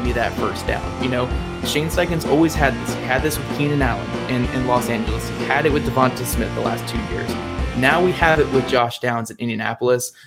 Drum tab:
HH |o-o-o-o-|o-o-o-o-|o-o-o-o-|o-o-o-o-|
SD |--o---o-|--o---o-|--o---o-|--o---o-|
BD |o---oo--|o---oo--|o---oo--|o---oo--|

HH |o-o-o-o-|o-o-o-o-|o-o-o-o-|
SD |--o---o-|--o---o-|--o---o-|
BD |o---oo--|o---oo--|o---oo--|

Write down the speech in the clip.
me that first down. You know, Shane Steichen's always had this. He had this with Keenan Allen in, in Los Angeles. He had it with DeVonta Smith the last two years. Now we have it with Josh Downs in Indianapolis.